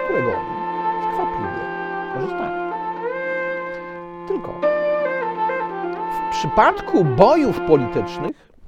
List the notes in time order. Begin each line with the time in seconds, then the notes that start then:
Already playing: F3 C5
0.33 A4
1.43 G4
2.14 F4
2.71 A4
2.96 C5
3.12 F3
4.62 D5
5.05 C5
5.23 A4
5.37 A4
5.49 C5
5.59 A4
5.71 G4
5.83 F4
5.98 A4
6.63 G4
6.78 F3
7.04 F4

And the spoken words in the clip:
którego oni skwapliwie korzystali. Tylko w przypadku bojów politycznych,